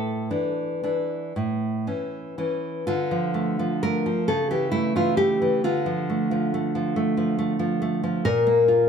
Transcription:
Already playing: A2 A4
0.31 E3 D4
0.83 E3 D4
1.36 A2
1.87 E3 C#4
2.38 E3 C#4
2.87 D3 F4
3.11 F3
3.34 A3
3.59 F3
3.83 A3 A#4
4.06 F3
4.28 C#3 A4
4.51 E3 G4
4.72 A3 E4
4.96 E3 F4
5.17 A3 G4
5.42 E3
5.64 D3 F4
5.86 F3
6.09 A3
6.31 F3
6.54 A3
6.75 F3
6.96 A3
7.17 F3
7.39 A3
7.59 F3
7.82 A3
8.04 F3
8.25 A#2 A#4
8.47 A#3
8.68 F4

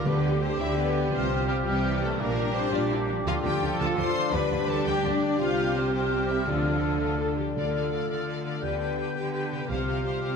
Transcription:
Already playing: D3 D4 D6
0.05 D2 D3 B3 G4 B4
0.24 G3
0.42 C4 C5
0.58 D2 D3 E4 D5 E5
0.76 B3 G4 B4
0.95 D4
1.11 C2 C3 G3 C4 F4 C5 F6
1.30 G3
1.47 G3 G4
1.66 C2 C3 E3 G3 G4 F5
2.02 A3 C4 A4
2.19 A#1 A#2 A#3 D4 G4 A#4 D6
2.38 A#3
2.55 C4 C5
2.71 A#1 A#2 D4 F4 A#4 D5
2.92 E4
3.08 F3 D4
3.25 D2 D3 F3 D4 F4 A4 F5
3.42 D2 D3 A3 G4 G5
3.61 D2 D3 F4
3.79 D2 D3 A4 A5
3.97 D2 D3 C5 C6
4.15 D4
4.31 D2 D3 G3 D4 G4 B4 B5 D6
4.50 D2 D3 B3
4.67 D2 D3 A4 A5
4.85 D2 D3 G4 B4 G5
5.03 D2 D3 D4 D5
5.22 D4
5.39 C2 C3 G3 C4 F4 G4 F5 F6
5.58 C4
5.73 C4 C5
5.77 C4
5.92 G3 C4 G4 C5
6.11 G4
6.29 G3 E4 E5
6.46 D2 D3 F3 A3 D4 F4 A4 D5
6.65 A3
7.02 F4 A4
7.19 F4 A4
7.38 D3 D4 G4
7.43 A3
7.48 F4
7.52 D5
7.56 D2 D3 A3 F4 A4 D5 F5 F6
7.74 A4 D5 F5
7.93 A4 D5 F5
8.11 D3 A4 D5 F5
8.28 A4 D5 F5
8.45 D3 A4 D5 F5
8.50 B3
8.54 G4
8.59 D5
8.63 D2 D3 B3 G4 B4 G5 G6
8.79 G4 B4 G5
8.98 G4 B4 G5
9.16 D3 G4 B4 G5
9.34 G4 B4 G5
9.51 C3 G4 B4 G5
9.56 C4
9.61 G4
9.65 G4 F5
9.70 C2 C3 G3 F4 G4 C5 F5 F6
9.86 G4 C5 F5
10.04 G4 C5 F5
10.23 C3 G4 C5 F5

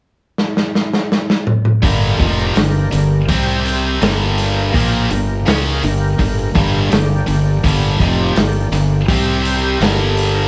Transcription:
0.38 snare
0.57 snare
0.75 snare
0.93 snare
1.12 snare
1.30 snare
1.47 mid tom
1.65 mid tom
1.83 G1 G2 D3 G3 A#3 D4 G4 A#4, kick, open hi-hat
2.19 F1 F2 C3 F3, kick, open hi-hat
2.56 G1 G2 D3, snare, open hi-hat
2.92 G1 G2 D3, open hi-hat
3.27 C2 C3 G3 C4 G4 C5, kick, open hi-hat
3.66 open hi-hat
4.01 G1 G2 D3 G3 A#3 G4 A#4, snare, open hi-hat
4.38 open hi-hat
4.74 A#1 A#2 F3 A#3, kick, open hi-hat
5.10 G1 G2 D3, open hi-hat
5.46 C#2 C#3 G#3 C#4, snare, open hi-hat
5.83 G1 G2 D3, open hi-hat
6.19 G1 G2 D3, kick, open hi-hat
6.55 G1 G2 D3 G3, kick, open hi-hat
6.91 G1 G2 D3 A#3 D4 G4, snare, open hi-hat
7.27 G1 G2 D3, open hi-hat
7.64 G1 G2 D3 G3, kick, open hi-hat
8.00 F1 F2 C3 F3, kick, open hi-hat
8.36 G1 G2 D3, snare, open hi-hat
8.72 G1 G2 D3, open hi-hat
9.07 C2 C3 G3 C4 G4 C5, kick, open hi-hat
9.45 open hi-hat
9.79 G1 G2 D3 G3 A#3 G4 A#4, snare, open hi-hat
10.17 open hi-hat

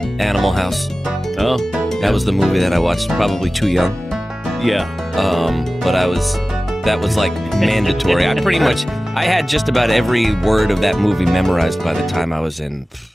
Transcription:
0.03 B1 B2 F#5
0.22 E5
0.36 D3 B3 D4 F#4 C#5 D5 F#5
0.56 B4
0.71 F#1 G#2 D5
0.90 C#5
1.04 F#2 B3 D4 F#4 B4 D5 F#5
1.24 A4
1.39 E2 G#4
1.58 A4
1.72 E3 G#3 B3 E4 B4 G#5
1.91 B3 E4 C5
2.07 B1 B2 B4
2.26 E4
2.40 E3 G#3 B3 E4 G#4 B4 G#5
2.59 B3 E4 B4
2.75 A1 A2 C#5
2.94 D5
3.08 E3 A3 B3 C#4 E4 C#5 E5 A5
3.26 C#4 E4 F5
3.43 E1 E2 E5
3.62 C#5
3.76 E3 A3 B3 C#4 E4 C#5 A5
4.11 A1 A2 A3
4.30 C#4
4.44 E3 B3 C#4 E4 C#5 A5
4.64 A4
4.79 E2 C#4 C#5
4.98 A3 B4
5.13 E3 B3 C#4 E4 A4 C#5 A5
5.31 A3 C#4 E4 G#4
5.47 B1 B2 F#4
5.66 G#4
5.81 D3 B3 D4 F#4 A4 D5 F#5
6.00 A4 B4
6.15 F#1 G#2 B3 D5
6.34 A4 C#5
6.49 F#2 B3 F#4 B4 D5 F#5
6.68 A4
6.83 E2 B3 G#4
7.02 E4 F#4
7.17 E3 G#3 B3 E4 B4 G#5
7.36 B3 D4 E4
7.51 B1 B2 E4
7.70 B3 F#4
7.85 C#3 B3 E4 G#4 B4 G#5
8.04 B3 A4
8.20 D2 D3 F#4 B4
8.38 A4 C#5
8.53 D3 A3 B3 F#4 D5 A5
8.72 A4 F#5
8.88 A1 C#3 A3
9.07 A4
9.22 G#2 B3 F#4 D5 A5
9.41 A4
9.56 A1 A2 A3
9.75 C#4 D5
9.89 E3 B3 C#4 E4 C#5 A5
10.08 C#4 E4 A4 B4
10.24 E1 G#2 C#4 C#5
10.43 A3 E4
10.58 A2 B3 E4 A4 C#5 A5
10.76 A3 C#5
10.92 B1 B2 B3 D5
11.11 D4 C#5
11.26 D3 B3 D4 F#4 B4 D5 F#5
11.45 A4
11.60 F#2 D4 B4
11.80 B3 G#4
11.94 D3 B3 D4 F#4 A4 D5 F#5
12.13 B3 D4 F#4

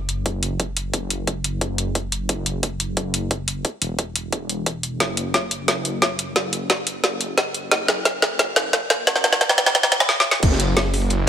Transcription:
Already playing: F#1
0.09 closed hi-hat
0.26 kick, closed hi-hat
0.43 closed hi-hat
0.60 kick, closed hi-hat
0.77 closed hi-hat
0.93 F#1, kick, closed hi-hat
1.10 closed hi-hat
1.27 kick, closed hi-hat
1.44 closed hi-hat
1.61 kick, closed hi-hat
1.78 closed hi-hat
1.95 kick, closed hi-hat
2.12 closed hi-hat
2.29 F#1, kick, closed hi-hat
2.46 closed hi-hat
2.63 kick, closed hi-hat
2.80 closed hi-hat
2.97 kick, closed hi-hat
3.14 closed hi-hat
3.31 kick, closed hi-hat
3.48 closed hi-hat
3.65 kick, closed hi-hat
3.82 E1, closed hi-hat
3.99 kick, closed hi-hat
4.16 closed hi-hat
4.32 kick, closed hi-hat
4.49 closed hi-hat
4.66 kick, closed hi-hat
4.83 closed hi-hat
5.00 F#1, kick, snare, closed hi-hat
5.17 closed hi-hat
5.34 kick, snare, closed hi-hat
5.51 closed hi-hat
5.68 kick, snare, closed hi-hat
5.85 closed hi-hat
6.02 kick, snare, closed hi-hat
6.19 closed hi-hat
6.36 F#1, kick, snare, closed hi-hat
6.53 closed hi-hat
6.70 kick, snare, closed hi-hat
6.87 closed hi-hat
7.04 kick, snare, closed hi-hat
7.21 closed hi-hat
7.38 kick, snare, closed hi-hat
7.54 closed hi-hat
7.71 F#1, kick, snare, closed hi-hat
7.88 snare, closed hi-hat
8.05 kick, snare, closed hi-hat
8.22 snare, closed hi-hat
8.39 kick, snare, closed hi-hat
8.56 snare, closed hi-hat
8.73 kick, snare, closed hi-hat
8.90 snare, closed hi-hat
9.07 F#1, kick, snare, closed hi-hat
9.16 snare
9.24 snare, closed hi-hat
9.33 snare
9.41 F#1, kick, snare, closed hi-hat
9.49 snare
9.58 snare, closed hi-hat
9.66 snare
9.75 kick, snare, closed hi-hat
9.83 snare
9.92 snare, closed hi-hat
10.00 snare
10.09 snare
10.20 snare
10.31 snare
10.43 F#1, kick, closed hi-hat, ride, crash
10.52 snare
10.60 closed hi-hat, ride
10.76 snare, closed hi-hat, ride
10.94 open hi-hat, ride
11.01 ride
11.10 closed hi-hat, ride

